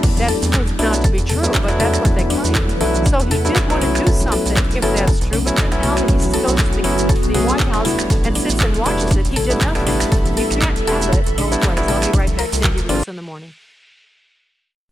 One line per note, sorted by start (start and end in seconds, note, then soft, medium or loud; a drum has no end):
0.00 0.34 E2 loud
0.00 0.76 F#3 medium
0.00 0.76 A3 medium
0.00 0.76 B3 medium
0.00 0.76 D4 medium
0.00 0.12 D4 medium
0.00 0.76 E4 medium
0.00 4.78 E4 medium
0.00 1.55 D5 medium
0.00 kick loud
0.00 closed hi-hat medium
0.00 crash medium
0.04 shaker medium
0.17 closed hi-hat medium
0.17 high conga medium
0.17 shaker soft
0.28 0.34 A4 loud
0.28 open hi-hat loud
0.42 0.72 E2 medium
0.42 5.37 B4 medium
0.42 open hi-hat medium
0.42 shaker medium
0.54 0.59 A4 medium
0.54 kick loud
0.54 clap loud
0.54 closed hi-hat medium
0.54 shaker medium
0.67 closed hi-hat medium
0.67 shaker soft
0.79 1.09 B1 loud
0.79 1.05 F#3 medium
0.79 1.05 A3 medium
0.79 1.05 B3 medium
0.79 0.88 D4 medium
0.79 1.05 D4 medium
0.79 1.05 E4 loud
0.79 open hi-hat loud
0.93 closed hi-hat soft
0.93 shaker medium
1.03 1.10 A4 loud
1.03 4.89 F#5 medium
1.03 kick loud
1.03 closed hi-hat medium
1.03 shaker medium
1.18 1.47 E2 loud
1.18 closed hi-hat medium
1.18 shaker soft
1.29 1.35 A4 medium
1.29 open hi-hat loud
1.29 low conga medium
1.43 1.65 F#3 medium
1.43 1.65 A3 medium
1.43 1.65 B3 medium
1.43 1.65 D4 medium
1.43 1.65 E4 loud
1.43 closed hi-hat soft
1.43 shaker medium
1.54 1.64 D4 medium
1.54 kick loud
1.54 clap loud
1.54 closed hi-hat medium
1.54 high conga medium
1.54 shaker medium
1.68 1.98 E2 medium
1.68 2.78 F#3 loud
1.68 2.78 A3 medium
1.68 2.78 B3 medium
1.68 2.78 D4 medium
1.68 2.78 E4 loud
1.68 finger snap medium
1.68 closed hi-hat medium
1.68 shaker soft
1.79 1.85 A4 loud
1.79 open hi-hat loud
1.79 low conga medium
1.94 finger snap medium
1.94 closed hi-hat soft
1.94 shaker medium
2.05 2.35 E2 loud
2.05 2.10 A4 medium
2.05 kick loud
2.05 closed hi-hat medium
2.05 shaker medium
2.19 closed hi-hat soft
2.19 high conga loud
2.19 shaker soft
2.30 2.39 D4 medium
2.30 open hi-hat loud
2.44 2.73 E2 medium
2.44 closed hi-hat soft
2.44 shaker medium
2.55 2.61 A4 loud
2.55 kick loud
2.55 clap loud
2.55 closed hi-hat medium
2.55 shaker medium
2.69 closed hi-hat medium
2.69 shaker soft
2.81 3.11 B1 loud
2.81 3.07 F#3 medium
2.81 3.07 A3 medium
2.81 3.07 B3 medium
2.81 3.07 D4 medium
2.81 3.07 E4 loud
2.81 2.86 A4 medium
2.81 open hi-hat loud
2.81 high conga medium
2.94 closed hi-hat soft
2.94 shaker medium
3.06 3.15 D4 medium
3.06 kick loud
3.06 closed hi-hat medium
3.06 shaker medium
3.20 3.49 E2 loud
3.20 closed hi-hat medium
3.20 shaker soft
3.31 3.37 A4 loud
3.31 open hi-hat loud
3.31 low conga loud
3.45 3.67 F#3 loud
3.45 3.67 A3 medium
3.45 3.67 B3 medium
3.45 3.67 D4 medium
3.45 3.67 E4 loud
3.45 closed hi-hat soft
3.45 shaker medium
3.56 3.62 A4 medium
3.56 kick loud
3.56 clap loud
3.56 closed hi-hat medium
3.56 high conga loud
3.56 shaker medium
3.70 3.99 B1 medium
3.70 4.79 F#3 loud
3.70 4.80 A3 medium
3.70 4.80 B3 medium
3.70 4.80 C#4 medium
3.70 4.80 E4 loud
3.70 finger snap medium
3.70 closed hi-hat medium
3.70 shaker soft
3.81 9.72 B3 medium
3.81 3.91 C#4 medium
3.81 open hi-hat loud
3.81 low conga loud
3.95 finger snap medium
3.95 closed hi-hat soft
3.95 shaker medium
4.07 4.37 B1 loud
4.07 4.12 A4 loud
4.07 kick loud
4.07 closed hi-hat medium
4.07 shaker medium
4.20 closed hi-hat soft
4.20 high conga loud
4.20 shaker soft
4.32 4.37 A4 medium
4.32 open hi-hat loud
4.46 4.75 B1 medium
4.46 open hi-hat medium
4.46 shaker medium
4.57 4.66 C#4 medium
4.57 9.72 F#4 medium
4.57 kick loud
4.57 clap loud
4.57 closed hi-hat medium
4.57 shaker medium
4.71 closed hi-hat medium
4.71 shaker soft
4.82 5.13 F#1 loud
4.82 5.09 F#3 loud
4.82 5.09 A3 medium
4.82 5.09 B3 medium
4.82 5.09 C#4 medium
4.82 5.09 E4 loud
4.82 4.88 A4 loud
4.82 open hi-hat loud
4.82 high conga medium
4.96 closed hi-hat soft
4.96 shaker medium
5.08 5.13 A4 medium
5.08 9.22 C#5 medium
5.08 kick loud
5.08 closed hi-hat medium
5.08 shaker medium
5.21 5.51 B1 loud
5.21 closed hi-hat medium
5.21 shaker soft
5.32 5.42 C#4 medium
5.32 open hi-hat loud
5.32 low conga medium
5.46 5.68 F#3 loud
5.46 5.68 A3 medium
5.46 5.68 B3 medium
5.46 5.68 C#4 medium
5.46 5.68 E4 loud
5.46 closed hi-hat soft
5.46 shaker medium
5.58 5.63 A4 loud
5.58 kick loud
5.58 clap loud
5.58 closed hi-hat medium
5.58 high conga loud
5.58 shaker medium
5.72 6.01 B1 medium
5.72 6.81 F#3 loud
5.72 6.81 A3 medium
5.72 6.81 B3 medium
5.72 6.81 C#4 medium
5.72 6.81 E4 loud
5.72 finger snap medium
5.72 closed hi-hat soft
5.72 shaker soft
5.83 5.89 A4 medium
5.83 open hi-hat loud
5.83 low conga loud
5.97 finger snap medium
5.97 closed hi-hat soft
5.97 shaker medium
6.08 6.39 B1 loud
6.08 6.17 C#4 medium
6.08 kick loud
6.08 closed hi-hat medium
6.08 shaker medium
6.22 closed hi-hat soft
6.22 high conga loud
6.22 shaker soft
6.33 6.39 A4 loud
6.33 open hi-hat loud
6.47 6.77 B1 medium
6.47 closed hi-hat soft
6.47 shaker medium
6.59 6.64 A4 medium
6.59 kick loud
6.59 clap loud
6.59 closed hi-hat medium
6.59 shaker medium
6.73 closed hi-hat medium
6.73 shaker soft
6.84 7.14 F#1 loud
6.84 7.10 F#3 medium
6.84 7.10 A3 medium
6.84 7.10 B3 medium
6.84 7.10 C#4 medium
6.84 6.93 C#4 medium
6.84 7.10 E4 loud
6.84 open hi-hat loud
6.98 closed hi-hat soft
6.98 shaker medium
7.09 7.15 A4 loud
7.09 kick loud
7.09 closed hi-hat medium
7.09 shaker medium
7.23 7.52 B1 loud
7.23 closed hi-hat medium
7.23 shaker soft
7.34 7.70 F#3 medium
7.34 7.70 A3 medium
7.34 7.70 B3 medium
7.34 7.70 C#4 medium
7.34 7.43 F#4 medium
7.34 7.70 G#4 loud
7.34 open hi-hat loud
7.34 low conga medium
7.48 closed hi-hat soft
7.48 shaker medium
7.60 7.69 A4 medium
7.60 kick loud
7.60 clap loud
7.60 closed hi-hat medium
7.60 high conga loud
7.60 shaker medium
7.73 7.80 F#1 loud
7.73 7.83 F#3 medium
7.73 7.83 A3 medium
7.73 7.83 B3 medium
7.73 7.83 C#4 medium
7.73 7.83 E4 medium
7.73 finger snap medium
7.73 closed hi-hat soft
7.73 shaker soft
7.85 8.83 G3 medium
7.85 8.83 A3 medium
7.85 8.83 B3 medium
7.85 8.83 D4 medium
7.85 8.83 E4 medium
7.85 7.94 E4 loud
7.85 open hi-hat loud
7.85 low conga medium
7.99 finger snap medium
7.99 shaker medium
8.10 8.40 A1 loud
8.10 13.04 A4 medium
8.10 8.16 A4 medium
8.10 kick loud
8.10 closed hi-hat medium
8.10 shaker medium
8.24 closed hi-hat soft
8.24 high conga medium
8.24 shaker soft
8.35 8.44 D4 medium
8.35 open hi-hat loud
8.49 8.78 A1 medium
8.49 open hi-hat medium
8.49 shaker medium
8.60 8.66 A4 loud
8.60 kick loud
8.60 clap loud
8.60 closed hi-hat medium
8.60 shaker medium
8.73 12.77 E5 loud
8.73 closed hi-hat medium
8.73 shaker soft
8.86 9.16 E1 loud
8.86 9.12 G3 loud
8.86 9.12 A3 medium
8.86 9.12 B3 medium
8.86 9.12 D4 medium
8.86 9.12 E4 loud
8.86 8.91 A4 medium
8.86 open hi-hat loud
8.86 high conga medium
9.00 closed hi-hat soft
9.00 shaker medium
9.11 9.20 D4 medium
9.11 kick loud
9.11 closed hi-hat medium
9.11 shaker medium
9.18 12.14 B5 medium
9.25 9.54 A1 loud
9.25 closed hi-hat medium
9.25 shaker soft
9.36 9.42 A4 loud
9.36 open hi-hat loud
9.36 low conga medium
9.50 9.72 G3 loud
9.50 9.72 A3 medium
9.50 9.72 B3 medium
9.50 9.72 D4 medium
9.50 9.72 E4 loud
9.50 closed hi-hat soft
9.50 shaker medium
9.61 9.67 A4 medium
9.61 kick loud
9.61 clap loud
9.61 closed hi-hat medium
9.61 high conga loud
9.61 shaker medium
9.75 10.05 A1 medium
9.75 10.85 G3 loud
9.75 10.85 A3 medium
9.75 10.85 B3 medium
9.75 10.85 D4 medium
9.75 10.85 E4 loud
9.75 finger snap medium
9.75 closed hi-hat medium
9.75 shaker soft
9.87 9.96 D4 medium
9.87 open hi-hat loud
9.87 low conga medium
10.00 finger snap medium
10.00 closed hi-hat soft
10.00 shaker medium
10.12 10.42 A1 loud
10.12 10.17 A4 loud
10.12 kick loud
10.12 closed hi-hat medium
10.12 shaker medium
10.25 closed hi-hat medium
10.25 high conga medium
10.25 shaker soft
10.37 10.42 A4 medium
10.37 open hi-hat loud
10.51 10.80 A1 medium
10.51 closed hi-hat soft
10.51 shaker medium
10.62 10.71 D4 medium
10.62 kick loud
10.62 clap loud
10.62 closed hi-hat medium
10.62 shaker medium
10.76 closed hi-hat medium
10.76 shaker soft
10.87 11.18 E1 loud
10.87 11.14 G3 loud
10.87 11.14 A3 medium
10.87 11.14 B3 medium
10.87 11.14 D4 medium
10.87 11.14 E4 loud
10.87 10.93 A4 loud
10.87 open hi-hat loud
11.01 closed hi-hat soft
11.01 shaker medium
11.13 11.18 A4 medium
11.13 kick loud
11.13 closed hi-hat medium
11.13 shaker medium
11.26 11.56 A1 loud
11.26 closed hi-hat medium
11.26 shaker soft
11.38 11.47 D4 medium
11.38 open hi-hat loud
11.38 low conga medium
11.52 11.73 G3 loud
11.52 11.73 A3 medium
11.52 11.73 B3 medium
11.52 11.73 D4 medium
11.52 11.73 E4 loud
11.52 closed hi-hat soft
11.52 shaker medium
11.62 11.69 A4 loud
11.62 kick loud
11.62 clap loud
11.62 closed hi-hat medium
11.62 high conga medium
11.62 shaker medium
11.77 12.06 A1 medium
11.77 12.12 G3 medium
11.77 12.12 A3 medium
11.77 12.12 B3 medium
11.77 12.12 D4 medium
11.77 12.12 E4 loud
11.77 finger snap medium
11.77 closed hi-hat medium
11.77 shaker soft
11.88 11.94 A4 medium
11.88 open hi-hat loud
11.88 low conga medium
12.02 finger snap medium
12.02 closed hi-hat soft
12.02 shaker medium
12.13 12.44 C2 loud
12.13 13.04 C4 loud
12.13 12.22 D4 medium
12.13 kick loud
12.13 closed hi-hat medium
12.13 shaker medium
12.27 closed hi-hat medium
12.27 high conga medium
12.27 shaker soft
12.39 12.44 A#4 loud
12.39 open hi-hat loud
12.52 12.82 C2 medium
12.52 open hi-hat medium
12.52 shaker medium
12.64 12.69 A#4 medium
12.64 kick loud
12.64 clap loud
12.64 closed hi-hat medium
12.64 shaker medium
12.78 closed hi-hat medium
12.78 shaker soft
12.89 13.04 G1 loud
12.89 13.04 G3 loud
12.89 13.04 A#3 medium
12.89 13.04 C4 medium
12.89 12.98 D4 medium
12.89 13.04 D4 medium
12.89 13.04 F4 loud
12.89 open hi-hat loud
12.89 high conga medium